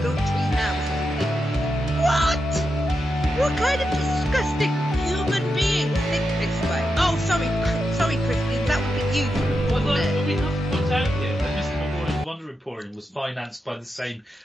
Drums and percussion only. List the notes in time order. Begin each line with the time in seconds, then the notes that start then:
0.18 kick, ride
0.53 kick, crash
0.86 ride
1.20 snare, ride
1.54 kick, ride
1.88 ride
2.22 kick, ride
2.55 snare, ride
2.90 kick, ride
3.24 kick, ride
3.58 ride
3.92 snare, ride
4.26 kick, ride
4.60 ride
4.94 kick, ride
5.28 snare, ride
5.62 kick, ride
5.95 kick, crash
6.29 ride
6.63 snare, ride
6.96 kick, ride
7.31 ride
7.65 kick, ride
7.99 snare, ride
8.33 kick, ride
8.67 kick, ride
9.00 ride
9.35 snare, ride
9.70 kick, ride
10.04 ride
10.38 kick, ride
10.72 snare, ride
11.05 kick, ride
11.40 kick, crash
12.08 snare, open hi-hat